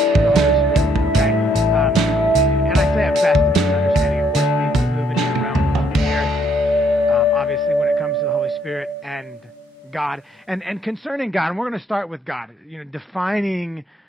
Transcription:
Already playing: G3 D4 E4 A4 D5
0.15 A1, kick
0.34 C#2 G3 D4 E4 A4, snare, closed hi-hat
0.74 D2 G3 D4 E4 A4 E5, kick, closed hi-hat
0.96 kick
1.14 A2 D3 G3 D4 E4 A4, kick, closed hi-hat
1.54 A1 G3 D4 E4 A4, closed hi-hat
1.94 A1 G3 D4 E4 A4 E5, snare, closed hi-hat
2.34 C#2 G3 D4 E4 A4, closed hi-hat
2.75 D2 D3 A3 F#4 A4 D5, kick, closed hi-hat
3.14 F#4 A4, closed hi-hat
3.35 D2, kick
3.55 F#2 A3 F#4 A4, snare, closed hi-hat
3.94 D2 F#4 A4, kick, closed hi-hat
4.35 D3 A3 F#4 A4, closed hi-hat
4.74 B2 F#4 A4, kick, closed hi-hat
5.15 A3 F#4 A4, snare
5.35 high tom
5.55 C#2 C#4 F#4 A4, mid tom
5.75 floor tom
5.91 D2 D3, crash
5.95 A3 D5, kick
6.03 F#4 A4

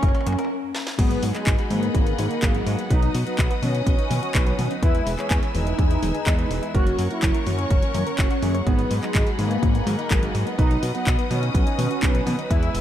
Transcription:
Already playing: F#3 A#3 C#4 A#4 C#5 F#5 C#6
0.03 F#1 F#3, kick, closed hi-hat, mid tom
0.09 mid tom
0.15 C#4, closed hi-hat, mid tom
0.21 mid tom
0.27 F#2 A#3, closed hi-hat, mid tom
0.33 mid tom
0.39 A#4, closed hi-hat, mid tom
0.45 mid tom
0.75 snare
0.87 snare
0.99 G#1 F#3 B3 D#4 G#4 D#5 F#5 B5, kick, closed hi-hat, crash
1.11 B3, closed hi-hat
1.23 G#2 F#3, open hi-hat
1.35 F#3 G#3 D#4 G#4, clap, closed hi-hat
1.46 G#1 F#3, kick, clap, closed hi-hat
1.59 F#4, closed hi-hat
1.71 G#2 F#3 A#3, open hi-hat, high tom
1.83 B3, closed hi-hat
1.95 G#1 F#3, kick, closed hi-hat
2.07 B3, closed hi-hat
2.18 G#2 F#3, open hi-hat, high tom
2.31 D#4, closed hi-hat
2.42 G#1 F#3 G#3 D#4 G#4, kick, clap, closed hi-hat
2.55 F#4, closed hi-hat
2.67 G#2 F#3, open hi-hat
2.79 B3, closed hi-hat
2.90 B1 F#3 B3 D#4 B4 D#5 D#6, kick, closed hi-hat
3.02 D#4, closed hi-hat
3.15 B2 F#3, open hi-hat
3.27 F#3 B3 D#4 F#4 B4, closed hi-hat
3.38 B1 F#3, kick, clap, closed hi-hat
3.51 B4, closed hi-hat
3.62 B2 F#3 C#4, open hi-hat, high tom
3.75 D#4, closed hi-hat
3.87 B1 F#3, kick, closed hi-hat
3.98 D#4, closed hi-hat
4.10 B2 F#3, open hi-hat, high tom
4.22 F#4, closed hi-hat
4.34 B1 F#3 B3 D#4 B4, kick, clap, closed hi-hat
4.47 B4, closed hi-hat
4.58 B2 F#3, open hi-hat, high tom
4.71 D#4, closed hi-hat
4.83 E2 G#3 B3 E4 B4 G#5 E6, kick, closed hi-hat
4.95 E4, closed hi-hat
5.07 E1 G#3, open hi-hat
5.18 E3 G#3 B3 C#4 G#4 B4, clap, closed hi-hat
5.30 E2 G#3, kick, clap, closed hi-hat
5.43 B4, closed hi-hat
5.55 E1 G#3 D#4, open hi-hat, high tom
5.66 E4, closed hi-hat
5.79 E2 G#3, kick, closed hi-hat
5.90 E4, closed hi-hat
6.03 E1 G#3, open hi-hat, high tom
6.15 G#4, closed hi-hat
6.27 E2 E3 G#3 B3 B4, kick, clap, closed hi-hat
6.39 B4, closed hi-hat
6.51 E1 G#3, open hi-hat
6.63 E4, closed hi-hat
6.75 F#1 F#3 A#3 C#4 F#4 A#4 C#5 F#5 C#6, kick, closed hi-hat
6.87 C#4, closed hi-hat
6.99 F#2 F#3, open hi-hat
7.11 F#3 A#3 C#4 E4 F#4 A#4, closed hi-hat
7.22 F#1 F#3, kick, clap, closed hi-hat
7.34 A#4, closed hi-hat
7.47 F#2 F#3 C#4, open hi-hat, high tom
7.59 C#4, closed hi-hat
7.70 F#1 F#3, kick, closed hi-hat
7.83 C#4, closed hi-hat
7.94 F#2 A#3, open hi-hat, high tom
8.07 A#4, closed hi-hat
8.19 F#1 F#4, kick, clap, closed hi-hat
8.31 F#4, closed hi-hat
8.43 F#2 F#3 A#3 C#4 G#4, open hi-hat, high tom
8.55 C#5, closed hi-hat
8.67 G#1 F#3 B3 D#4 G#4 D#5 B5, kick, closed hi-hat
8.79 B3, closed hi-hat
8.91 G#2 F#3, open hi-hat
9.03 F#3 G#3 D#4 G#4, clap, closed hi-hat
9.15 G#1 F#3, kick, clap, closed hi-hat
9.27 F#4, closed hi-hat
9.39 G#2 F#3 A#3, open hi-hat, high tom
9.51 B3, closed hi-hat
9.63 G#1 F#3, kick, closed hi-hat
9.75 B3, closed hi-hat
9.87 G#2 F#3, open hi-hat, high tom
9.99 D#4, closed hi-hat
10.11 G#1 F#3 G#3 D#4 G#4, kick, clap, closed hi-hat
10.23 F#4, closed hi-hat
10.35 G#2 F#3, open hi-hat
10.47 B3, closed hi-hat
10.58 B1 F#3 B3 D#4 B4 D#6, kick, closed hi-hat
10.71 D#4, closed hi-hat
10.83 B2 F#3, open hi-hat
10.94 F#3 B3 D#4 F#4 B4, closed hi-hat
11.06 B1 F#3, kick, clap, closed hi-hat
11.18 B4, closed hi-hat
11.30 B2 F#3 C#4, open hi-hat, high tom
11.42 D#4, closed hi-hat
11.54 B1 F#3, kick, closed hi-hat
11.66 D#4, closed hi-hat
11.78 B2 F#3, open hi-hat, high tom
11.90 F#4, closed hi-hat
12.02 B1 F#3 B3 D#4 B4, kick, clap, closed hi-hat
12.14 B4, closed hi-hat
12.26 B2 F#3, open hi-hat, high tom
12.38 D#4, closed hi-hat
12.50 E2 G#3 B3 E4 B4 G#5 E6, kick, closed hi-hat
12.62 E4, closed hi-hat
12.74 E1 G#3, open hi-hat

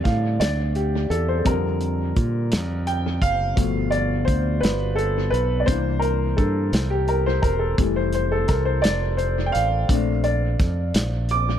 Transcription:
Already playing: D3 G3 A3 D5
0.04 A2 F5, kick, snare, closed hi-hat
0.40 D2 D5, snare, closed hi-hat
0.75 G4, closed hi-hat
1.10 E2 A4, closed hi-hat
1.28 C5
1.38 A4
1.45 F2 D3 G3 C4 A#4, kick, closed hi-hat
1.81 closed hi-hat
2.16 A#2, kick, closed hi-hat
2.52 F2, snare, closed hi-hat
2.87 G5, closed hi-hat
3.22 F#1 F5, kick, closed hi-hat
3.56 G1 B2 F3 A3, kick, closed hi-hat
3.91 D5, closed hi-hat
4.25 D2 C5, kick, closed hi-hat
4.61 G1 B4, closed hi-hat
4.65 snare
4.96 A4, closed hi-hat
5.30 B1 B4, closed hi-hat
5.60 D5
5.66 C2 E3 A#3 D4 C5, kick, closed hi-hat
6.00 A#4, closed hi-hat
6.37 G2 A4, kick, closed hi-hat
6.73 C2, snare, closed hi-hat
6.90 G4
7.08 A#4, closed hi-hat
7.26 C5
7.42 E1 A#4, kick, closed hi-hat
7.59 A4
7.78 F1 E3 G3 A3, kick, closed hi-hat
7.96 C5
8.13 C5, closed hi-hat
8.32 A4
8.48 C2 A#4, kick, snare, closed hi-hat
8.65 C5
8.82 F1 D5, snare, closed hi-hat
9.17 C5, closed hi-hat
9.46 G5
9.52 A1 F5, closed hi-hat
9.88 A#1 A3 C4 D4, kick, closed hi-hat
10.24 D5, closed hi-hat
10.59 F2, kick, snare, closed hi-hat
10.94 A#1, snare, closed hi-hat
11.29 D6, closed hi-hat

